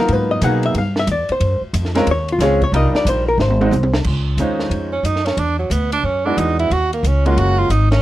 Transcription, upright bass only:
0.09 0.41 G#2 medium
0.41 0.74 B2 loud
0.75 1.06 G2 medium
1.07 1.27 E2 medium
1.29 muted upright bass stroke soft
1.40 1.60 F#2 medium
1.61 muted upright bass stroke soft
1.73 2.06 F2 loud
2.06 2.38 D#2 medium
2.39 2.71 C#2 medium
2.72 2.92 C2 medium
2.92 muted upright bass stroke soft
3.05 3.37 A#1 loud
3.38 3.71 G#1 medium
3.71 4.04 C2 loud
4.05 4.37 C#2 medium
4.37 4.69 D#2 medium
4.70 5.03 F2 medium
5.03 5.36 F#2 medium
5.37 5.69 E2 medium
5.70 6.03 D2 loud
6.03 6.36 F#2 medium
6.37 6.69 E2 medium
6.70 7.02 D#2 medium
7.03 7.35 C#2 medium
7.37 7.69 F#1 medium
7.69 8.01 G#1 medium

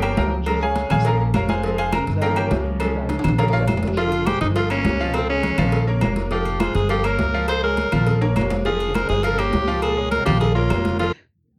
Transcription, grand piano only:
0.00 0.30 F3 medium
0.00 0.30 A#3 medium
0.00 0.30 C#4 medium
0.00 0.17 G4 medium
0.00 0.16 A#4 medium
0.00 0.17 C#5 medium
0.00 0.16 G5 loud
0.17 0.32 A#4 medium
0.17 0.32 F5 medium
0.17 0.32 G5 medium
0.17 0.32 A#5 medium
0.47 0.66 F3 medium
0.47 0.66 G#3 medium
0.47 0.67 C#4 medium
0.47 0.61 A#4 medium
0.47 0.61 A#5 medium
0.63 0.89 G#4 medium
0.63 0.89 C#5 medium
0.63 0.89 F5 medium
0.63 0.89 G#5 loud
0.91 1.05 G#4 medium
0.91 1.05 C#5 medium
0.91 1.05 F5 medium
0.91 1.05 G#5 loud
1.06 1.25 F3 medium
1.06 1.25 A#3 medium
1.06 1.26 C#4 medium
1.06 1.20 A#4 medium
1.06 1.20 C#5 medium
1.06 1.20 F5 medium
1.06 1.20 A#5 medium
1.35 1.49 A#4 medium
1.35 1.49 C#5 medium
1.35 1.48 F5 medium
1.35 1.49 A#5 medium
1.49 1.77 G#4 medium
1.49 1.77 C5 medium
1.49 1.77 F5 medium
1.49 1.76 G#5 medium
1.64 1.83 F3 medium
1.64 1.83 G#3 medium
1.64 1.84 C4 medium
1.78 1.93 G#4 medium
1.78 1.93 C5 medium
1.78 1.93 F5 medium
1.78 1.92 G#5 loud
1.93 2.02 A#4 medium
1.93 2.02 A#5 loud
2.22 2.77 F3 medium
2.22 2.78 A#3 medium
2.22 2.78 C#4 medium
2.22 2.36 A#4 medium
2.22 2.37 F5 medium
2.22 2.35 G5 medium
2.22 2.36 A#5 loud
2.37 2.51 G4 medium
2.37 2.51 A#4 medium
2.37 2.51 C#5 medium
2.37 2.51 G5 medium
2.80 3.22 F3 medium
2.80 3.22 G#3 medium
2.80 3.22 C#4 medium
3.38 3.58 F3 medium
3.38 3.58 A#3 medium
3.38 3.59 C#4 medium
3.38 3.52 A#4 medium
3.38 3.52 C#5 medium
3.38 3.51 F5 medium
3.38 3.53 A#5 loud
3.53 3.62 F4 medium
3.53 3.62 A#4 medium
3.53 3.62 C#5 medium
3.53 3.62 F5 loud
3.97 4.21 F3 medium
3.97 4.21 F4 medium
3.97 4.22 F5 medium
4.26 4.50 G#3 medium
4.26 4.51 G#4 medium
4.26 4.51 C5 medium
4.56 4.68 F3 medium
4.56 4.68 F4 medium
4.56 4.68 F5 medium
4.71 4.95 A#3 medium
4.71 4.95 A#4 medium
4.71 4.95 C#5 medium
5.00 5.24 F3 medium
5.00 5.24 F4 medium
5.00 5.24 F5 loud
5.29 5.53 G#3 medium
5.29 5.53 G#4 medium
5.29 5.53 C#5 medium
5.58 5.82 F3 medium
5.58 5.82 F4 loud
5.58 5.83 F5 loud
5.87 5.99 A#3 medium
5.87 5.99 A#4 medium
5.87 6.00 C#5 medium
6.02 6.26 A#3 medium
6.02 6.26 A#4 medium
6.02 6.26 C#5 medium
6.31 6.55 F3 medium
6.31 6.55 F4 medium
6.31 6.56 F5 medium
6.61 6.85 G#3 medium
6.61 6.85 G#4 medium
6.61 6.85 C5 medium
6.89 7.02 F3 medium
6.89 7.02 F4 medium
6.89 7.02 F5 medium
7.04 7.28 A#3 medium
7.04 7.29 A#4 medium
7.04 7.29 C#5 medium
7.34 7.58 F3 medium
7.34 7.58 F4 medium
7.34 7.58 F5 medium
7.63 7.87 G#3 medium
7.63 7.87 G#4 medium
7.63 7.87 C#5 medium
7.92 8.16 F3 medium
7.92 8.16 F4 loud
7.92 8.16 F5 medium
8.21 8.33 A#3 medium
8.21 8.33 A#4 medium
8.21 8.34 C#5 medium
8.36 8.60 A#3 medium
8.36 8.60 A#4 medium
8.36 8.60 C#5 medium
8.65 8.89 F3 medium
8.65 8.89 F4 medium
8.65 8.90 F5 medium
8.94 9.18 G#3 medium
8.94 9.19 G#4 medium
8.94 9.19 C5 medium
9.24 9.36 F3 medium
9.24 9.36 F4 medium
9.24 9.36 F5 medium
9.38 9.62 A#3 medium
9.38 9.62 A#4 medium
9.38 9.62 C#5 medium
9.67 9.92 F3 loud
9.67 9.92 F4 medium
9.67 9.92 F5 medium
9.97 10.21 G#3 medium
9.97 10.21 G#4 medium
9.97 10.21 C#5 medium
10.26 10.50 F3 loud
10.26 10.50 F4 loud
10.26 10.50 F5 loud
10.55 10.67 A#3 medium
10.55 10.68 A#4 medium
10.55 10.68 C#5 medium
10.70 10.94 A#3 medium
10.70 10.94 A#4 medium
10.70 10.94 C#5 medium
11.00 11.13 F3 medium
11.00 11.13 F4 medium
11.00 11.13 F5 medium

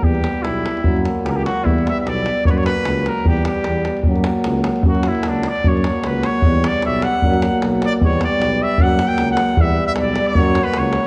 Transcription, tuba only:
0.03 0.25 E2 loud
0.44 0.66 B1 medium
0.84 1.07 F#2 medium
1.25 1.47 C#2 medium
1.65 1.87 E2 medium
2.06 2.28 B1 medium
2.47 2.69 F#2 loud
2.85 3.08 C#2 medium
3.25 3.47 E2 loud
3.66 3.88 E2 medium
4.07 4.28 F#2 medium
4.46 4.68 C#2 loud
4.85 5.07 F#2 loud
5.27 5.48 C#2 medium
5.66 5.87 F#2 loud
6.05 6.26 C#2 medium
6.45 6.67 E2 loud
6.85 7.06 B1 medium
7.24 7.45 F#2 loud
7.62 7.84 B1 medium
8.01 8.22 E2 loud
8.39 8.61 B1 medium
8.79 9.01 F#2 loud
9.19 9.40 C#2 medium
9.57 9.79 E2 loud
9.97 10.18 B1 medium
10.38 10.59 F#2 loud
10.76 10.97 C#2 loud

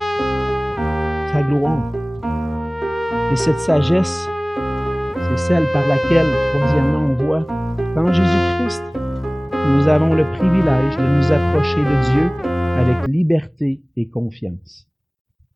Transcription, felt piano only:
0.00 0.10 G#4 medium
0.19 0.39 C4 medium
0.48 0.69 G#4 medium
0.77 1.18 A#3 medium
1.35 1.56 G4 medium
1.65 1.85 A#3 medium
1.94 2.14 G4 medium
2.23 2.64 A#3 medium
2.82 3.02 G4 medium
3.11 3.31 A#3 medium
3.39 3.60 G4 medium
3.69 4.10 C4 medium
4.27 4.48 G#4 medium
4.56 4.77 C4 medium
4.86 5.06 G#4 medium
5.15 5.56 C4 medium
5.73 5.94 G#4 medium
6.03 6.24 C4 medium
6.32 6.53 G#4 medium
6.61 7.02 A#3 medium
7.19 7.40 G4 medium
7.48 7.69 A#3 medium
7.78 7.99 G4 medium
8.07 8.48 C4 medium
8.65 8.86 G#4 medium
8.95 9.15 C4 medium
9.23 9.44 G#4 medium
9.53 9.94 C4 medium
10.11 10.32 G#4 medium
10.40 10.60 C4 medium
10.69 10.89 G#4 medium
10.98 11.39 C4 medium
11.56 11.77 G#4 medium
11.86 12.06 C4 medium
12.15 12.36 G#4 medium
12.44 12.85 C4 medium
13.03 13.06 G#4 medium

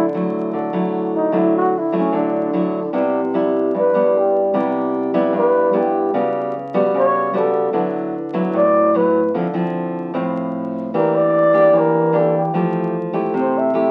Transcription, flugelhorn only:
1.16 1.40 D#4 medium
1.38 1.56 E4 medium
1.57 1.80 F#4 loud
1.78 1.96 E4 medium
1.97 2.19 C#4 medium
2.17 2.95 D4 medium
3.79 4.19 B4 medium
4.18 4.56 G4 medium
5.38 5.79 B4 medium
5.78 6.16 G4 medium
6.97 7.39 C#5 loud
7.37 7.75 A4 medium
8.56 8.98 D5 medium
8.96 9.35 B4 medium
10.97 11.17 A#4 medium
11.15 11.80 D5 loud
11.78 12.20 A#4 medium
12.19 12.37 A4 medium
12.38 12.55 G4 medium
13.40 13.59 C5 medium
13.58 13.90 E5 medium

